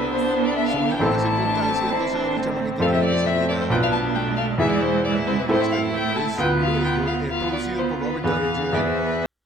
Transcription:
Already playing: C2 B3 C4 D4 E4 A4
0.00 B4
0.11 C5
0.23 C5
0.45 D5
0.57 E5
0.68 F5
0.91 G5
1.00 A1 A3 C4 E4 A4 A5
1.24 E4
1.47 D4
1.69 C4
1.90 C4 E4
2.13 D4
2.36 A3 C4
2.80 F2 A3 C4 F4 A4 F5
2.93 E5
3.04 D5
3.26 A3 C4 E5
3.49 D5
3.61 C5
3.70 B1 B3 D4 F4 B4 G5
3.83 F5
3.92 A5
4.15 A3 G5
4.37 F5
4.58 E2 G#3 B3 E4 G#4 E5
4.72 D5
4.82 C5
5.05 G#3 E4 D5
5.27 C5
5.39 B4
5.48 A2 A3 C4 E4 A4 C5
5.61 E5
5.72 F5
5.94 G5
6.16 A5
6.38 D2 B3 F4 B4 G5
6.62 F5
6.85 G5
7.07 F5
7.30 B3 F4 F5
7.53 D5
7.78 F4 C5
8.01 B4
8.24 E2 B3 G#4 B4 F5
8.73 E2 B3 G#4 B4 D5 E5
8.87 C5
8.98 B4
9.23 C5

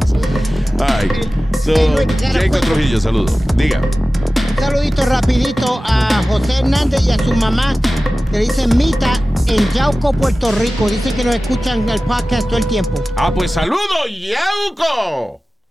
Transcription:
0.01 E1, kick, closed hi-hat
0.15 low conga
0.23 cross-stick, closed hi-hat, muted conga
0.35 cross-stick, low conga
0.45 closed hi-hat
0.57 muted conga
0.67 closed hi-hat, high conga
0.79 closed hi-hat
0.88 snare, closed hi-hat
1.00 closed hi-hat, muted conga
1.10 cross-stick, low conga
1.22 closed hi-hat
1.32 E1, muted conga
1.54 cross-stick, open hi-hat
1.75 kick, closed hi-hat, muted conga
1.88 low conga
1.97 F#1, cross-stick, closed hi-hat
2.09 cross-stick, snare, muted conga, low conga
2.19 closed hi-hat
2.40 kick, closed hi-hat
2.53 closed hi-hat, muted conga
2.62 cross-stick, snare, closed hi-hat
2.75 closed hi-hat
2.83 E1, muted conga, low conga
2.96 closed hi-hat
3.17 high conga
3.27 kick, open hi-hat, muted conga
3.40 high conga
3.49 E1, kick, closed hi-hat
3.61 low conga
3.71 cross-stick, closed hi-hat, muted conga
3.83 cross-stick, low conga
3.93 closed hi-hat
4.14 closed hi-hat, muted conga, high conga
4.27 closed hi-hat
4.36 snare, closed hi-hat
4.48 closed hi-hat, muted conga
4.57 cross-stick, low conga
4.70 closed hi-hat
4.80 E1
4.92 muted conga
5.01 cross-stick, open hi-hat
5.23 kick, closed hi-hat, muted conga
5.35 low conga
5.45 cross-stick, closed hi-hat
5.57 cross-stick, snare, low conga
5.66 closed hi-hat, muted conga
5.88 B1, kick, closed hi-hat
6.00 closed hi-hat, muted conga
6.10 cross-stick, snare, closed hi-hat
6.22 closed hi-hat
6.32 low conga
6.44 closed hi-hat, muted conga
6.66 high conga
6.75 E2, kick, open hi-hat, muted conga
6.87 high conga
6.97 E1, kick, closed hi-hat
7.09 low conga
7.19 cross-stick, closed hi-hat, muted conga
7.31 cross-stick, low conga
7.41 closed hi-hat
7.53 muted conga
7.62 closed hi-hat, high conga
7.75 closed hi-hat
7.84 D#1, snare, closed hi-hat
7.97 closed hi-hat, muted conga
8.06 cross-stick, low conga
8.14 D1
8.18 closed hi-hat
8.27 E1, muted conga
8.49 cross-stick, open hi-hat
8.71 kick, closed hi-hat, muted conga
8.84 low conga
8.93 E1, cross-stick, closed hi-hat
9.05 cross-stick, snare, muted conga, low conga
9.15 closed hi-hat
9.36 kick, open hi-hat
9.49 closed hi-hat, muted conga
9.58 cross-stick, snare, closed hi-hat
9.70 closed hi-hat
9.79 E1, muted conga, high conga, low conga
9.92 closed hi-hat
10.13 high conga
10.22 kick, open hi-hat, muted conga
10.35 high conga
10.45 E1 B4, closed hi-hat, crash, downlifter
10.57 low conga
10.67 closed hi-hat, muted conga
10.79 low conga
10.88 closed hi-hat
11.10 closed hi-hat, muted conga
11.22 closed hi-hat
11.32 closed hi-hat
11.44 closed hi-hat, muted conga
11.53 low conga
11.66 closed hi-hat
11.88 muted conga
11.97 closed hi-hat
12.19 closed hi-hat, muted conga
12.31 low conga
12.40 closed hi-hat
12.53 low conga
12.62 closed hi-hat, muted conga
12.84 closed hi-hat
12.96 closed hi-hat, muted conga
13.06 closed hi-hat
13.18 closed hi-hat
13.27 high conga, low conga
13.39 closed hi-hat, muted conga
13.62 high conga

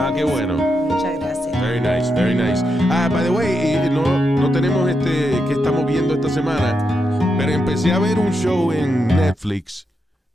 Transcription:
Already playing: F#3 C#4 D#4
0.27 C#4
0.58 D#4
0.90 A#4
1.21 D#4
1.53 B2
1.84 G#3
2.16 F#3
2.47 G#3
2.79 F#3
3.11 G#3
3.43 D#4
3.74 C#3
4.05 C#3
4.37 B3
4.69 G#3
5.00 B3
5.32 G#3
5.64 B3
5.95 F4
6.26 B3
6.58 G#2
6.89 B3
7.20 F#3
7.52 B3
7.84 F#3
8.15 B3
8.47 C#4
8.78 B3
9.09 F#2

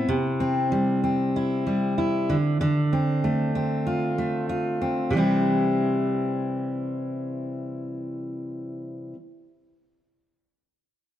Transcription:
Already playing: B3 C4 E4
0.09 C3
0.40 C4
0.72 G3
1.04 C4
1.36 E4
1.67 G3
1.98 E4
2.30 D3
2.61 D3
2.93 C4
3.24 A3
3.55 C4
3.87 F4
4.18 A3
4.49 F4
4.82 C4
5.11 C3 E3
5.15 G3 C4 E4

